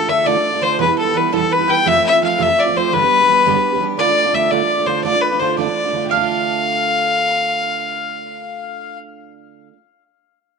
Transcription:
Already playing: A4
0.00 A3 D4
0.07 D3 A3 D4 F4 E5
0.24 D3 A3 D4 F4 D5
0.35 A3 D4 F4
0.52 A3 D4 F4
0.61 D3 A3 D4 F4 C5
0.78 E2 B2 E3 G3 B3 E4 B4
0.87 E3 G3 B3 E4
0.97 A4
1.05 E3 G3 B3 E4
1.13 E3 G3 B3 E4 B4
1.32 E2 B2 E3 G3 B3 E4 A4
1.41 E3 G3 B3 E4
1.51 B4
1.59 E3 G3 B3 E4
1.68 E3 G3 B3 E4 G5
1.85 F2 C3 F3 A3 C4 F4 E5
1.95 F3 A3 C4 F4
2.05 E5
2.12 F3 A3 C4 F4
2.21 F3 A3 C4 F4 F5
2.38 F2 C3 F3 A3 C4 F4 E5
2.42 E5
2.47 F3 A3 C4 F4
2.58 D5
2.66 F3 A3 C4 F4
2.74 F3 A3 C4 F4 C5
2.93 G2 D3 G3 B3 D4 G4 B4
3.02 G3 B3 D4 G4
3.20 G3 B3 D4 G4
3.29 G3 B3 D4 G4
3.45 G2 D3 G3 B3 D4 G4
3.54 G3 B3 D4 G4
3.72 G3 B3 D4 G4
3.80 G3 B3 D4 G4
3.97 D3 A3 D4 F4 D5
4.07 A3 D4 F4
4.18 D5
4.25 A3 D4 F4
4.33 D3 A3 D4 F4 E5
4.51 D3 A3 D4 F4 D5
4.61 D4 F4
4.78 A3 D4 F4
4.86 D3 A3 D4 F4 C5
5.04 D3 A3 D4 F4 D5
5.14 A3 D4 F4
5.22 B4
5.31 A3 D4 F4
5.40 D3 A3 D4 F4 C5
5.57 D3 A3 D4 F4 D5
5.65 D4 F4
5.69 A3
5.85 A3 D4 F4
5.92 D3 A3 D4 F4
6.05 D3 G5
6.11 A3 F5
6.17 D4
6.21 F4

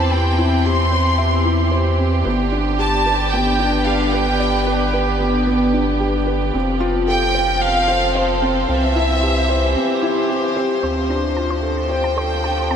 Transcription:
Already playing: E2 E3 C4 E4 G4 C5 A5
0.12 C4 G5
0.38 E4
0.66 G4 C6
0.92 C5
1.18 E5
1.45 E4
1.71 C5
1.98 C4
2.25 G1 D3 B3
2.49 B3 D4
2.79 G4 A5
2.83 B4
3.06 B4
3.32 B3 G5
3.59 D4
3.85 G4 F5
4.12 B4 G5
4.40 D5
4.67 B4
4.93 B4
5.20 B3
5.47 B3
5.74 D4
6.00 G4
6.27 B4
6.53 F1 F3 C4
6.80 C4 F4
7.07 A4 G5
7.17 C5
7.35 C5
7.50 A4
7.61 F5
7.88 C5
8.15 C5
8.42 C4
8.68 C2 E3 C4 E5
8.96 E4
9.23 G4
9.44 G4
9.49 C5
9.76 C4
10.03 E4
10.29 G4
10.56 C5
10.83 D2 F3 C4 C5
11.08 D4 A5
11.36 F4 A4 A5
11.50 C5
11.63 A4
11.77 A5
11.89 C5 G5
12.04 A5
12.16 A4 C5
12.44 A4 A5
12.70 C4 A5

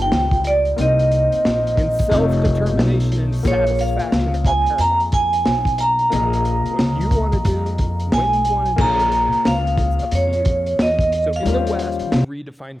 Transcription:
Already playing: G3 D#4 F4 B4
0.02 G5
0.12 C#2, snare
0.31 kick, closed hi-hat
0.44 D5, closed hi-hat
0.65 closed hi-hat
0.76 C2 A#3 C4 D#4 C5, closed hi-hat
0.81 D#5
0.99 closed hi-hat
1.12 closed hi-hat
1.32 muted upright bass stroke, closed hi-hat
1.45 A#1, snare
1.67 closed hi-hat
1.77 kick, closed hi-hat
1.99 muted upright bass stroke, kick, closed hi-hat
2.09 F1 A3 D#4 F4, kick, closed hi-hat
2.13 C#5
2.33 closed hi-hat
2.45 kick, closed hi-hat
2.66 closed hi-hat
2.79 B1, snare
3.00 closed hi-hat
3.12 closed hi-hat
3.32 closed hi-hat
3.43 A#1 A#3 F4 G#4 C#5, kick, closed hi-hat
3.47 C#5
3.67 closed hi-hat
3.79 F5, closed hi-hat
3.99 muted upright bass stroke, closed hi-hat
4.12 C#2, snare
4.34 closed hi-hat
4.45 G#5, kick, closed hi-hat
4.66 muted upright bass stroke, closed hi-hat
4.78 F2 A#5, closed hi-hat
5.00 closed hi-hat
5.12 G#5, kick, closed hi-hat
5.33 closed hi-hat
5.46 B1, snare
5.65 kick, closed hi-hat
5.78 A#5, closed hi-hat
5.99 closed hi-hat
6.10 A#1 A#3 F4 G#4 D#5, closed hi-hat
6.33 closed hi-hat
6.45 closed hi-hat
6.66 muted upright bass stroke, closed hi-hat
6.79 C#2, snare
7.01 closed hi-hat
7.11 kick, closed hi-hat
7.32 muted upright bass stroke, kick, closed hi-hat
7.45 F2, kick, closed hi-hat
7.66 closed hi-hat
7.78 kick, closed hi-hat
8.00 closed hi-hat
8.12 B1 G#5, snare
8.33 closed hi-hat
8.45 closed hi-hat
8.66 closed hi-hat
8.76 A#1 A#3 F4 G#4 C#5, kick, crash
8.81 A#5
9.00 closed hi-hat
9.12 closed hi-hat
9.33 muted upright bass stroke, closed hi-hat
9.45 C#2 F5, snare
9.67 closed hi-hat
9.78 kick, closed hi-hat
9.99 muted upright bass stroke, closed hi-hat
10.11 F2 C#5, closed hi-hat
10.33 closed hi-hat
10.45 kick, closed hi-hat
10.66 closed hi-hat
10.79 E2 D#5, snare
10.99 kick, closed hi-hat
11.12 closed hi-hat
11.33 F5, closed hi-hat
11.43 D#2 G3 C#4 F4 A#4, closed hi-hat
11.53 C5
11.67 closed hi-hat
11.79 closed hi-hat
11.99 muted upright bass stroke, closed hi-hat
12.12 C2, snare

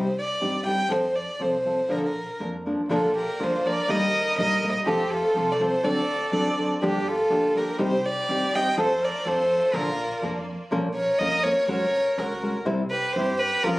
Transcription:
Already playing: C2 C5
0.19 D5
0.41 G2 G3 C4 D#4 G4
0.65 G3 C4 D#4 G4 G5
0.89 F2 F3 C4 F4 A4 C5
1.15 D5
1.39 C2 F3 C4 F4 A4 C5
1.65 F3 C4 F4 A4
1.89 A#1 A#2 D3 F3 A#3 D4 A#4
1.98 A4
2.06 A#4
2.40 F2 F3 A#3 D4 A#4
2.66 F3 A#3 D4 A#4
2.88 A#1 A#2 D3 F3 A#3 D4 F4 A4 A#4 D5
3.14 G4 A#4
3.39 D2 F3 A#3 D4 F4 A#4
3.44 C5
3.65 F3 A#3 D4 A#4 D5
3.88 D#2 D#3 G3 A#3 D#4 A#4 D#5
4.38 A#1 G3 A#3 D#4 A#4 D#5
4.63 G3 A#3 D#4 A#4
4.86 F2 F3 A3 C4 F4 G4 A4 C5
5.10 F4 A4
5.34 C2 F3 C4 F4 A4
5.52 A#4 D5
5.59 F3 C4 F4 A4 C5
5.83 D2 D3 F#3 C4 D4 F#4 A4 D5
5.89 A4
6.31 D2 F#3 C4 D4 A4 D5
6.37 A4
6.57 F#3 C4 D4 A4
6.82 G1 G2 D3 F3 G3 A#3 D4 F4 G4
7.08 F4 A4
7.30 D2 F3 A#3 D4 G4
7.55 F3 A#3 D4 G4 A#4
7.59 G4
7.78 C2 C3 G3 C4 D#4 G4 C5
7.83 G4
8.06 G4 D5
8.29 D#2 G3 C4 D#4 G4
8.54 G3 C4 D#4 G4 D#5 G5
8.77 F2 F3 A3 C4 F4 A4 C5
9.03 A#4 D5
9.25 F2 F3 C4 F4 A4 C5
9.73 A#1 A#2 D3 F3 A#3 D4 F4 A#4 D5
10.22 F2 F3 A#3 D4 A#4
10.71 A#1 A#2 F3 A#3 C#4 F4 A#4
10.95 A#4 C#5
11.19 F2 A#3 C#4 F4 A#4 D#5
11.44 A#3 C#4 F4 A#4 C#5
11.68 F#1 F#3 G#3 C#4 F#4 A#4 C#5
12.17 C#2 G#3 C#4 F#4 A#4
12.42 G#3 C#4 F#4 A#4
12.65 C2 C3 G3 C4 E4 C5
12.91 G4 B4
13.13 G2 G3 C4 G4 C5
13.17 E4 C5
13.39 G4 B4
13.63 F2 F3 C#4 F4 A#4

